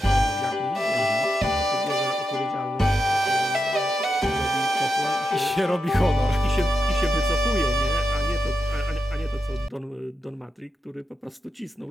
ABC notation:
X:1
M:3/4
L:1/8
Q:"Swing" 1/4=118
K:G
V:1 name="Violin"
g2 z e3 | d2 d2 z2 | g3 e d f | g4- g z |
d6- | d6 |]
V:2 name="Cavaquinho"
[DGBd]2 [DGBd] [GBd] [DGBd] [GBd] | [DGBd]2 [DGBd]2 [DGBd]2 | [GABd]2 [GABd]2 [GABd] [ABd] | [GABd]2 [GABd] [ABd] [GABd] [ABd] |
[GABd]6- | [GABd]6 |]
V:3 name="Upright bass" clef=bass
G,,, z4 z | D,, z4 z | G,,, z4 z | D,, z4 z |
G,,,6- | G,,,6 |]